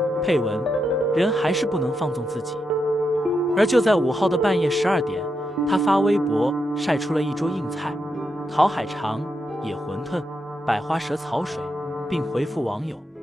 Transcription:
Already playing: duduk D3, tine electric piano C5
0.66 tine electric piano D5
0.74 tine electric piano C5
0.83 tine electric piano A#4
0.91 tine electric piano C5
1.01 tine electric piano A#4
2.70 tine electric piano A4
3.25 tine electric piano F4
4.33 tine electric piano A#4
4.41 tine electric piano A4
5.57 tine electric piano D4

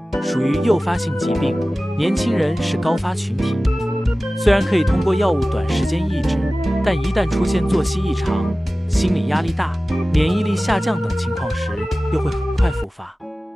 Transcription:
0.13 tonewheel organ E3 G3 B3 D4 B4, kick, ride
0.40 tonewheel organ G4
0.54 tonewheel organ G2, kick, hi-hat pedal, ride
0.80 tonewheel organ A4, ride
0.95 tonewheel organ B4, kick, ride
1.21 tonewheel organ E3 G3 B3 E4 A4
1.35 tonewheel organ G2, hollow-body jazz guitar G3 B3 E4, kick, hi-hat pedal, ride
1.61 tonewheel organ G4, ride
1.76 tonewheel organ G#4, kick, ride
2.02 hollow-body jazz guitar F3 C4 D#4, tonewheel organ G4
2.16 tonewheel organ G2 F3 G#3 C4 D#4 F4, kick, hi-hat pedal, ride
2.42 ride
2.57 hollow-body jazz guitar F3 B3 D4, kick, ride
2.84 tonewheel organ F3 A3 B3 D4
2.98 tonewheel organ G2, kick, hi-hat pedal, ride
3.24 ride
3.38 tonewheel organ C3 G4, hollow-body jazz guitar G3 A#3 E4, kick, ride
3.65 tonewheel organ A4, kick, ride
3.79 tonewheel organ A#2, hi-hat pedal
4.05 tonewheel organ A#4, kick, ride
4.20 tonewheel organ A2 C5, kick, ride
4.47 kick
4.61 tonewheel organ G2, kick, snare, hi-hat pedal, ride
4.87 hollow-body jazz guitar D#3 A3 C4, tonewheel organ A4, kick, ride
5.01 tonewheel organ F2, kick, ride
5.29 tonewheel organ G4
5.42 tonewheel organ D2, kick, hi-hat pedal, ride
5.69 hollow-body jazz guitar D#3 A3 C4, tonewheel organ F4, ride
5.83 tonewheel organ D#2 D#4, kick, ride
6.10 tonewheel organ D4
6.23 tonewheel organ C#2, hollow-body jazz guitar D#3 A3 C4, kick, hi-hat pedal, ride
6.42 tonewheel organ D4
6.51 tonewheel organ E4
6.64 tonewheel organ C2, hollow-body jazz guitar G3 A#3 E4, kick, ride
6.91 tonewheel organ G4
7.04 tonewheel organ A#1, kick, hi-hat pedal, ride
7.30 hollow-body jazz guitar G3 A#3 E4, ride
7.45 tonewheel organ C2, kick, ride
7.72 snare
7.85 tonewheel organ D2, kick, hi-hat pedal, ride
8.26 tonewheel organ E2, hollow-body jazz guitar G3 A#3 E4, kick, ride
8.66 tonewheel organ F2, kick, hi-hat pedal, ride
8.93 hollow-body jazz guitar G3 A#3 E4, kick, ride
9.07 tonewheel organ G2, kick, ride
9.34 snare
9.47 tonewheel organ E2, kick, hi-hat pedal, ride
9.74 ride
9.88 tonewheel organ F2 G4, hollow-body jazz guitar F3 C4 D#4, kick, ride
10.14 tonewheel organ A4, kick, ride
10.29 tonewheel organ G2, hi-hat pedal
10.58 tonewheel organ A#4
10.69 tonewheel organ A2, kick, ride
11.10 tonewheel organ F2, kick, hi-hat pedal, ride
11.36 tonewheel organ F2 C5, ride
11.50 tonewheel organ E2, kick, ride
11.78 tonewheel organ E2 A4
11.91 tonewheel organ D2, kick, hi-hat pedal, ride
12.18 tonewheel organ G4
12.32 tonewheel organ C2, kick, ride
12.58 tonewheel organ A#4, kick, ride
12.73 tonewheel organ A#1, hi-hat pedal

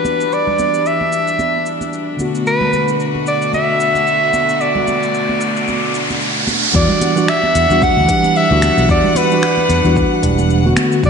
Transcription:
Already playing: string section E3 G3 D4 F#4, tine electric piano E3 G3 D4 F#4, soprano saxophone B4
0.05 high conga, shaker
0.21 shaker
0.32 soprano saxophone D5, shaker
0.47 low conga
0.59 high conga, shaker
0.74 shaker
0.86 soprano saxophone E5, shaker
1.01 high conga
1.12 shaker
1.28 shaker
1.39 high conga, shaker
1.66 shaker
1.81 high conga, shaker
1.93 shaker
2.17 string section B2 A3 F#4, tine electric piano D3 A3 B3, high conga, shaker
2.21 tine electric piano F#4
2.35 shaker
2.46 soprano saxophone B4, riser, shaker
2.61 low conga
2.73 high conga, shaker
2.88 shaker
3.00 shaker
3.15 high conga
3.27 soprano saxophone D5, shaker
3.42 shaker
3.53 soprano saxophone E5, high conga, shaker
3.80 shaker
3.95 high conga, shaker
4.07 shaker
4.34 high conga, shaker
4.49 shaker
4.61 soprano saxophone D5, shaker
4.75 low conga
4.87 high conga, shaker
5.03 shaker
5.14 shaker
5.29 high conga
5.41 shaker
5.56 shaker
5.68 high conga, shaker
5.94 shaker
6.10 high conga, shaker
6.21 shaker
6.47 high conga, shaker
6.63 shaker
6.73 fretless electric bass E2, tine electric piano E3 G3 D4 F#4, string section E3 G3 D4 F#5, soprano saxophone D5, kick, shaker
6.89 low conga
7.01 closed hi-hat, high conga, shaker
7.16 tine electric piano E3 G3 D4 F#4, shaker
7.28 soprano saxophone E5, finger snap, shaker
7.43 high conga
7.55 fretless electric bass E2, closed hi-hat, shaker
7.70 fretless electric bass E2, tine electric piano E3 G3 D4 F#4, shaker
7.82 soprano saxophone F#5, kick, high conga, shaker
7.97 fretless electric bass D2
8.08 tine electric piano E3 G3 D4 G4, kick, closed hi-hat, shaker
8.24 high conga, shaker
8.36 soprano saxophone E5, shaker
8.50 fretless electric bass D2, tine electric piano E3 G3 D4 F#4
8.62 finger snap, closed hi-hat, high conga, shaker
8.78 fretless electric bass B1, shaker
8.88 fretless electric bass E2, tine electric piano E3 G3 D4 F#4, soprano saxophone D5, kick, shaker
9.04 low conga
9.15 soprano saxophone B4, closed hi-hat, high conga, shaker
9.30 tine electric piano E3 G3 D4 F#4, shaker
9.43 finger snap, shaker
9.57 high conga
9.69 fretless electric bass E2, closed hi-hat, shaker
9.84 fretless electric bass E2, tine electric piano E3 G3 D4 F#4, shaker
9.96 kick, high conga, shaker
10.22 fretless electric bass E1, tine electric piano E3 G3 D4 G4, kick, closed hi-hat, shaker
10.38 high conga, shaker
10.50 shaker
10.64 tine electric piano D3 A3 B3 F#4
10.77 string section D3 A3 B3 F#4, finger snap, closed hi-hat, high conga, shaker
10.92 shaker
11.03 fretless electric bass B1, tine electric piano A3 B3 F#4, soprano saxophone D5, kick, shaker

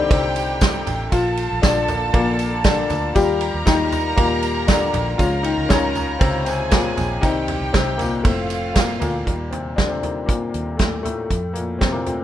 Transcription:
Already playing: upright piano D3 D#3 G3 C4 D4 D#4 G4, violin section G4 G5
0.09 fingered electric bass C2, upright piano C3 C4, kick, ride, tambourine
0.36 ride, tambourine
0.61 kick, snare, ride, tambourine
0.87 fingered electric bass A1, floor tom, ride, tambourine
1.12 fingered electric bass A#1, upright piano F3 F4, violin section A4 A5, kick, ride, tambourine
1.37 ride, tambourine
1.51 fingered electric bass A#1
1.62 fingered electric bass A#1, upright piano D3 D4, kick, snare, ride, tambourine
1.88 upright piano F3 A#3 D4, floor tom, ride, tambourine
2.13 fingered electric bass A#1, upright piano A#2 A#3, kick, ride
2.39 ride, tambourine
2.64 upright piano D3 D4, kick, snare, ride, tambourine
2.90 fingered electric bass D2, floor tom, ride, tambourine
3.15 fingered electric bass D#2, upright piano F3 G3 F4 G4, violin section A#4 A#5, kick, ride, tambourine
3.41 ride, tambourine
3.54 fingered electric bass D#2
3.66 fingered electric bass D#2, upright piano D#3 D#4, kick, snare, ride, tambourine
3.92 floor tom, ride, tambourine
4.16 fingered electric bass D#2, upright piano A#2 F3 G3 A#3 D#4, kick, ride
4.43 ride, tambourine
4.67 upright piano D3 D4, kick, snare, ride, tambourine
4.94 fingered electric bass A#1, floor tom, ride, tambourine
5.18 fingered electric bass C#2, upright piano F3 G#3 C#4 F4, violin section A#4 A#5, kick, ride, tambourine
5.43 upright piano D#3 D#4, ride
5.58 fingered electric bass C#2
5.69 fingered electric bass C#2, upright piano C#3 C#4, kick, snare, ride, tambourine
5.95 floor tom, ride, tambourine
6.19 fingered electric bass C#2, upright piano C3 C4, kick, ride, tambourine
6.45 upright piano C3 C4, violin section G#4 G#5, ride, tambourine
6.71 upright piano A#2 A#3, kick, snare, ride, tambourine
6.97 fingered electric bass A#1, floor tom, ride, tambourine
7.21 fingered electric bass C2, upright piano D#3 G3 C4 D#4, violin section G4 G5, kick, ride, tambourine
7.48 floor tom, ride
7.61 fingered electric bass C2
7.73 fingered electric bass C2, upright piano C3 C4, kick, snare, ride, tambourine
7.98 upright piano A#2 A#3, floor tom, ride, tambourine
8.23 fingered electric bass F1, upright piano A2 F3 A3 C4, violin section F4 F5, kick, ride, tambourine
8.50 ride, tambourine
8.74 upright piano A#2 A#3, kick, snare, ride, tambourine
9.00 fingered electric bass D2, upright piano A#2 A#3, floor tom, ride, tambourine
9.26 fingered electric bass D#2, upright piano D#3 G3 A#3, kick, closed hi-hat
9.50 upright piano C3 C4, closed hi-hat, floor tom
9.76 upright piano D3 D4, kick, snare, closed hi-hat
9.88 upright piano C3 C4
10.02 upright piano D#3 G3 A#3, closed hi-hat, floor tom
10.26 upright piano A#2 A#3, kick, closed hi-hat
10.54 fingered electric bass D#2, closed hi-hat
10.77 upright piano A2 A3, kick, snare, closed hi-hat
11.03 upright piano A2 A3, closed hi-hat, floor tom
11.31 fingered electric bass F2, kick, closed hi-hat
11.53 upright piano A#2 A#3, closed hi-hat
11.79 upright piano C3 C4, kick, snare, closed hi-hat
11.92 upright piano A#2 A#3
12.06 upright piano F3 A3 C4, closed hi-hat, floor tom

